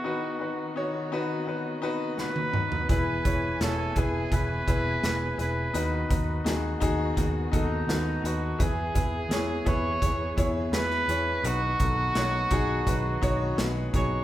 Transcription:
<<
  \new Staff \with { instrumentName = "Trumpet" } { \time 4/4 \key e \major \tempo 4 = 84 fis'4 r2 b'4 | b'4 a'8 gis'8 b'4. b'8~ | b'4 r4. dis'4 fis'8 | gis'4. cis''4 r8 b'4 |
fis'2. r8 cis''8 | }
  \new Staff \with { instrumentName = "Upright piano" } { \time 4/4 \key e \major <dis' fis' b'>8 <dis' fis' b'>8 <dis' fis' cis''>8 <dis' fis' b'>8 <dis' fis' b'>8 <dis' fis' b'>8 <dis' fis' b'>8 <dis' fis' b'>8 | <e' gis' b'>8 <e' gis' cis''>8 <e' gis' cis''>8 <e' gis' b'>8 <e' gis' b'>8 <e' gis' b'>8 <e' gis' b'>8 <e' gis' b'>8 | <dis' fis' b'>8 <dis' fis' b'>8 <dis' fis' gis'>8 <dis' fis' gis'>8 <dis' fis' gis'>8 <dis' fis' a'>8 <dis' fis' b'>8 <dis' fis' b'>8 | <e' gis' b'>8 <e' gis' b'>8 <e' gis' cis''>8 <e' gis' b'>8 <e' gis' cis''>8 <e' gis' cis''>8 <e' gis' b'>8 <e' gis' cis''>8 |
<dis' fis' b'>8 <dis' fis' a'>8 <dis' fis' cis''>8 <dis' fis' gis'>8 <dis' fis' b'>8 <dis' fis' cis''>8 <dis' fis' b'>8 <dis' fis' gis'>8 | }
  \new Staff \with { instrumentName = "Upright piano" } { \clef bass \time 4/4 \key e \major dis4. r2 r8 | e4. r2 r8 | dis4. r2 r8 | e4. r2 r8 |
b,4. r2 r8 | }
  \new Staff \with { instrumentName = "String section" } { \time 4/4 \key e \major << { <dis fis'>1 | <e gis''>1 | <dis fis'>1 | <e gis'>1 |
<dis fis'>1 | } \\ { b1~ | b1~ | b1 | b1~ |
b1 | } >> }
  \new Staff \with { instrumentName = "Picked electric bass" } { \clef bass \time 4/4 \key e \major r1 | e,,8 e,,8 e,,8 e,,8 e,,8 e,,8 e,,8 e,,8 | dis,8 dis,8 dis,8 dis,8 dis,8 dis,8 dis,8 dis,8 | e,8 e,8 e,8 e,8 e,8 e,8 e,8 e,8 |
b,,8 b,,8 b,,8 b,,8 b,,8 b,,8 b,,8 b,,8 | }
  \new DrumStaff \with { instrumentName = "Drums" } \drummode { \time 4/4 r4 r4 r4 sn16 tommh16 toml16 tomfh16 | <hh bd>8 <hh bd>8 <hh sn>8 <hh bd>8 <hh bd>8 <hh bd>8 <hh sn>8 hh8 | hh8 <hh bd>8 <hh sn>8 <hh bd>8 <hh bd>8 <hh bd>8 <hh sn>8 hh8 | <hh bd>8 <hh bd>8 <hh sn>8 <hh bd>8 <hh bd>8 <hh bd>8 <hh sn>16 sn16 hh8 |
hh8 <hh bd>8 <hh sn>8 <hh bd>8 <hh bd>8 <hh bd>8 <hh sn>8 <hh bd>8 | }
>>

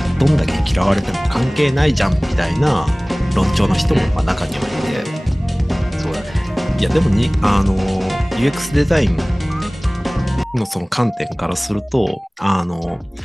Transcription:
<<
  \new Staff \with { instrumentName = "Clean electric guitar" } { \clef bass \time 4/4 \key f \minor \tempo 4 = 138 f16 ees8. bes16 r4 r16 f'16 f16 bes16 aes16 f16 r16 | r4 f16 f16 ees8 aes16 r16 f8 f8. f16~ | f16 ees8. bes16 r4 r16 aes16 ees16 bes16 aes16 ees16 r16 | r4 f16 f16 ees8 aes16 r16 f8 f8. f16~ |
f16 ees8. bes16 r4 r16 f'16 f16 bes16 aes16 f16 r16 | r4 f16 f16 ees8 aes16 r16 f8 f8. f16 | }
  \new Staff \with { instrumentName = "Fingered electric bass" } { \clef bass \time 4/4 \key f \minor f,,2. r4 | f,,2. r16 c,8 r16 | f,,2. r4 | f,,2. r16 c,8 r16 |
f,,2. r4 | f,,2. r16 c,8 r16 | }
  \new DrumStaff \with { instrumentName = "Drums" } \drummode { \time 4/4 hh8 hh16 <hh bd>16 <hh sn>16 bd16 <hh bd>16 <hh sn>16 hh16 sn16 hh16 <hh bd>16 <hh sn>8 hh16 hh16 | <hh bd>8 hh16 <hh bd>16 <hh sn>16 bd16 hh16 hh16 hh16 hh16 <hh bd>16 hh16 <hh sn>8 hh16 <hh sn>16 | hh8 hh16 <hh bd>16 <hh sn>16 bd16 <hh bd>16 <hh sn>16 hh16 sn16 <hh sn>32 <hh sn>32 <hh sn>32 <hh sn>32 <hh sn>8 hh16 hh16 | <hh bd>8 hh16 <hh bd>16 <hh sn>16 bd16 hh16 hh16 hh16 hh16 <hh bd>16 hh16 <hh sn>8 hh16 <hh sn>16 |
hh8 hh16 <hh bd>16 <hh sn>16 bd16 <hh bd>16 <hh sn>16 hh16 sn16 hh16 <hh bd>16 <hh sn>8 hh16 hh16 | <hh bd>8 hh16 <hh bd>16 <hh sn>16 bd16 hh16 hh16 hh16 hh16 <hh bd>16 hh16 <hh sn>8 hh16 <hh sn>16 | }
>>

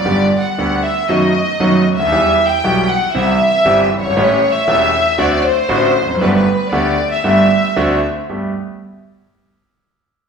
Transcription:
<<
  \new Staff \with { instrumentName = "Violin section" } { \time 4/4 \key g \major \tempo 4 = 117 \tuplet 3/2 { d''4 fis''8~ } fis''8 e''8 dis''4~ \tuplet 3/2 { dis''8. r16 e''8~ } | \tuplet 3/2 { e''4 g''8~ } g''8 fis''8 e''4~ \tuplet 3/2 { e''8. r16 cis''8~ } | \tuplet 3/2 { cis''4 e''8~ } e''4 d''8 c''4. | b'16 b'8. d''8. e''16 e''4. r8 |
r1 | }
  \new Staff \with { instrumentName = "Grand piano" } { \clef bass \time 4/4 \key g \major <g,, g, d g b g'>8 r8 <d, d g b g'>8 r8 <fis, dis fis a b fis'>8 r8 <fis, dis fis a b fis'>8 r32 cis,32 d,32 dis,32 | <e, e g b g'>8 r8 <b,, b, e g b g'>8 r8 <c, c e g c' g'>8 r8 <g,, g, e g c' g'>8 r32 fis,,32 g,,32 aes,,32 | <a,, a, e a cis' g'>8 r8 <e,, e, e a cis' g'>8 r8 <d, d a c' fis'>8 r8 <a,, a, d a c' fis'>8 r32 e,32 f,32 fis,32 | <g,, g, d a b g'>8 r8 <d, d a b g'>8 r8 <g,, g, d a b g'>8 r8 <d, d a c' fis'>8 r8 |
<g, a b g'>8 r2. r8 | }
>>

